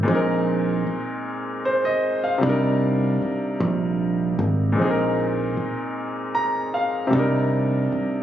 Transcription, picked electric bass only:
0, 0, Header, 1, 3, 480
1, 0, Start_track
1, 0, Tempo, 784314
1, 37, Time_signature, 6, 3, 24, 8
1, 5036, End_track
2, 0, Start_track
2, 0, Title_t, "Picked electric bass"
2, 0, Program_c, 0, 34
2, 48, Note_on_c, 0, 34, 110
2, 498, Note_off_c, 0, 34, 0
2, 1487, Note_on_c, 0, 36, 109
2, 1938, Note_off_c, 0, 36, 0
2, 2206, Note_on_c, 0, 34, 98
2, 2657, Note_off_c, 0, 34, 0
2, 2685, Note_on_c, 0, 32, 93
2, 2926, Note_off_c, 0, 32, 0
2, 2926, Note_on_c, 0, 34, 97
2, 3377, Note_off_c, 0, 34, 0
2, 4363, Note_on_c, 0, 36, 102
2, 4816, Note_off_c, 0, 36, 0
2, 5036, End_track
3, 0, Start_track
3, 0, Title_t, "Muted picked electric bass strokes"
3, 531, Note_on_c, 9, 29, 53
3, 592, Note_off_c, 9, 29, 0
3, 1970, Note_on_c, 9, 29, 57
3, 2031, Note_off_c, 9, 29, 0
3, 3410, Note_on_c, 9, 29, 49
3, 3471, Note_off_c, 9, 29, 0
3, 4849, Note_on_c, 9, 29, 50
3, 4911, Note_off_c, 9, 29, 0
3, 5036, End_track
0, 0, End_of_file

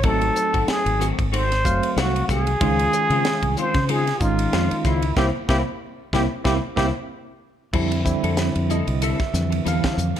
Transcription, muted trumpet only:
0, 0, Header, 1, 2, 480
1, 0, Start_track
1, 0, Tempo, 641711
1, 31, Time_signature, 4, 2, 24, 8
1, 7625, End_track
2, 0, Start_track
2, 0, Title_t, "Muted trumpet"
2, 0, Program_c, 0, 59
2, 36, Note_on_c, 0, 69, 110
2, 527, Note_on_c, 0, 68, 91
2, 538, Note_off_c, 0, 69, 0
2, 799, Note_off_c, 0, 68, 0
2, 1004, Note_on_c, 0, 72, 103
2, 1494, Note_on_c, 0, 66, 85
2, 1506, Note_off_c, 0, 72, 0
2, 1720, Note_off_c, 0, 66, 0
2, 1725, Note_on_c, 0, 68, 110
2, 2646, Note_off_c, 0, 68, 0
2, 2683, Note_on_c, 0, 72, 89
2, 2921, Note_on_c, 0, 68, 98
2, 2932, Note_off_c, 0, 72, 0
2, 3150, Note_on_c, 0, 65, 79
2, 3161, Note_off_c, 0, 68, 0
2, 3633, Note_on_c, 0, 64, 80
2, 3645, Note_off_c, 0, 65, 0
2, 3863, Note_off_c, 0, 64, 0
2, 3868, Note_on_c, 0, 67, 95
2, 3932, Note_off_c, 0, 67, 0
2, 4102, Note_on_c, 0, 67, 82
2, 4168, Note_off_c, 0, 67, 0
2, 4592, Note_on_c, 0, 67, 83
2, 4655, Note_off_c, 0, 67, 0
2, 4830, Note_on_c, 0, 67, 91
2, 4893, Note_off_c, 0, 67, 0
2, 5062, Note_on_c, 0, 67, 85
2, 5128, Note_off_c, 0, 67, 0
2, 7625, End_track
0, 0, End_of_file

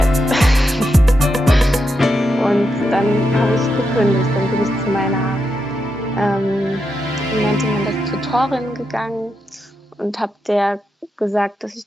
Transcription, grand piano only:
0, 0, Header, 1, 2, 480
1, 0, Start_track
1, 0, Key_signature, -1, "minor"
1, 0, Tempo, 530973
1, 1812, Time_signature, 4, 2, 24, 8
1, 10654, End_track
2, 0, Start_track
2, 0, Title_t, "Grand piano"
2, 0, Program_c, 0, 0
2, 0, Control_c, 0, 64, 127
2, 0, Note_on_c, 0, 50, 112
2, 0, Note_on_c, 0, 60, 107
2, 0, Note_on_c, 0, 65, 106
2, 0, Note_on_c, 0, 74, 86
2, 0, Note_on_c, 0, 76, 127
2, 655, Note_off_c, 0, 50, 0
2, 661, Note_off_c, 0, 60, 0
2, 667, Note_off_c, 0, 65, 0
2, 672, Note_off_c, 0, 76, 0
2, 1080, Note_on_c, 0, 50, 85
2, 1090, Note_on_c, 0, 60, 79
2, 1102, Note_on_c, 0, 65, 78
2, 1112, Note_off_c, 0, 74, 0
2, 1112, Note_on_c, 0, 74, 94
2, 1321, Note_on_c, 0, 49, 90
2, 1325, Note_off_c, 0, 50, 0
2, 1329, Note_off_c, 0, 65, 0
2, 1331, Note_off_c, 0, 60, 0
2, 1331, Note_on_c, 0, 59, 79
2, 1336, Note_on_c, 0, 77, 74
2, 1342, Note_off_c, 0, 74, 0
2, 1343, Note_on_c, 0, 65, 85
2, 1344, Control_c, 0, 64, 0
2, 1353, Note_on_c, 0, 75, 102
2, 1493, Control_c, 0, 64, 127
2, 1557, Note_off_c, 0, 77, 0
2, 1578, Note_on_c, 0, 80, 73
2, 1714, Note_off_c, 0, 49, 0
2, 1719, Note_off_c, 0, 59, 0
2, 1725, Note_off_c, 0, 65, 0
2, 1730, Note_off_c, 0, 75, 0
2, 1798, Note_off_c, 0, 80, 0
2, 1802, Note_on_c, 0, 48, 115
2, 1810, Note_on_c, 0, 58, 107
2, 1818, Note_on_c, 0, 64, 105
2, 1822, Control_c, 0, 64, 0
2, 1826, Note_on_c, 0, 69, 108
2, 1834, Note_on_c, 0, 74, 127
2, 1959, Control_c, 0, 64, 127
2, 2386, Note_off_c, 0, 48, 0
2, 2391, Note_off_c, 0, 58, 0
2, 2394, Note_off_c, 0, 64, 0
2, 2398, Note_off_c, 0, 69, 0
2, 2402, Note_off_c, 0, 74, 0
2, 2522, Note_on_c, 0, 48, 78
2, 2531, Note_on_c, 0, 58, 69
2, 2539, Note_on_c, 0, 64, 69
2, 2547, Note_on_c, 0, 69, 73
2, 2555, Note_on_c, 0, 74, 84
2, 2914, Note_off_c, 0, 48, 0
2, 2919, Note_off_c, 0, 58, 0
2, 2923, Note_off_c, 0, 64, 0
2, 2927, Note_off_c, 0, 69, 0
2, 2931, Note_off_c, 0, 74, 0
2, 3000, Note_on_c, 0, 48, 88
2, 3008, Note_on_c, 0, 58, 78
2, 3017, Note_on_c, 0, 64, 81
2, 3025, Note_on_c, 0, 69, 81
2, 3034, Note_on_c, 0, 72, 94
2, 3586, Note_off_c, 0, 48, 0
2, 3590, Note_off_c, 0, 58, 0
2, 3594, Note_off_c, 0, 64, 0
2, 3598, Note_off_c, 0, 69, 0
2, 3602, Note_off_c, 0, 72, 0
2, 3745, Control_c, 0, 64, 0
2, 10654, End_track
0, 0, End_of_file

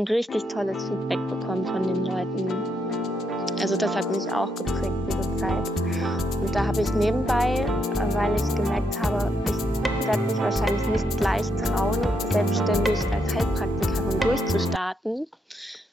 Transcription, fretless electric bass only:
0, 0, Header, 1, 2, 480
1, 0, Start_track
1, 0, Tempo, 545455
1, 271, Time_signature, 4, 2, 24, 8
1, 12987, End_track
2, 0, Start_track
2, 0, Title_t, "Fretless electric bass"
2, 0, Program_c, 0, 35
2, 4108, Note_on_c, 0, 29, 88
2, 4437, Note_off_c, 0, 29, 0
2, 4487, Note_on_c, 0, 29, 79
2, 4794, Note_off_c, 0, 29, 0
2, 4831, Note_on_c, 0, 29, 77
2, 4937, Note_off_c, 0, 29, 0
2, 5071, Note_on_c, 0, 41, 84
2, 5446, Note_on_c, 0, 29, 81
2, 5459, Note_off_c, 0, 41, 0
2, 5753, Note_off_c, 0, 29, 0
2, 5790, Note_on_c, 0, 36, 93
2, 5984, Note_off_c, 0, 36, 0
2, 6034, Note_on_c, 0, 31, 91
2, 6360, Note_off_c, 0, 31, 0
2, 6409, Note_on_c, 0, 31, 80
2, 6715, Note_off_c, 0, 31, 0
2, 6751, Note_on_c, 0, 31, 86
2, 6857, Note_off_c, 0, 31, 0
2, 6993, Note_on_c, 0, 31, 80
2, 7367, Note_on_c, 0, 38, 93
2, 7380, Note_off_c, 0, 31, 0
2, 7674, Note_off_c, 0, 38, 0
2, 7711, Note_on_c, 0, 31, 81
2, 7817, Note_off_c, 0, 31, 0
2, 7952, Note_on_c, 0, 33, 93
2, 8279, Note_off_c, 0, 33, 0
2, 8328, Note_on_c, 0, 33, 77
2, 8634, Note_off_c, 0, 33, 0
2, 8669, Note_on_c, 0, 33, 81
2, 8776, Note_off_c, 0, 33, 0
2, 8912, Note_on_c, 0, 45, 92
2, 9288, Note_on_c, 0, 33, 84
2, 9302, Note_off_c, 0, 45, 0
2, 9595, Note_off_c, 0, 33, 0
2, 9631, Note_on_c, 0, 28, 103
2, 9825, Note_off_c, 0, 28, 0
2, 9870, Note_on_c, 0, 31, 92
2, 10198, Note_off_c, 0, 31, 0
2, 10247, Note_on_c, 0, 31, 76
2, 10554, Note_off_c, 0, 31, 0
2, 10589, Note_on_c, 0, 31, 83
2, 10696, Note_off_c, 0, 31, 0
2, 10829, Note_on_c, 0, 43, 98
2, 11207, Note_on_c, 0, 31, 85
2, 11220, Note_off_c, 0, 43, 0
2, 11514, Note_off_c, 0, 31, 0
2, 11549, Note_on_c, 0, 38, 99
2, 11744, Note_off_c, 0, 38, 0
2, 11790, Note_on_c, 0, 29, 93
2, 12118, Note_off_c, 0, 29, 0
2, 12166, Note_on_c, 0, 29, 83
2, 12473, Note_off_c, 0, 29, 0
2, 12508, Note_on_c, 0, 29, 86
2, 12615, Note_off_c, 0, 29, 0
2, 12753, Note_on_c, 0, 41, 93
2, 12987, Note_off_c, 0, 41, 0
2, 12987, End_track
0, 0, End_of_file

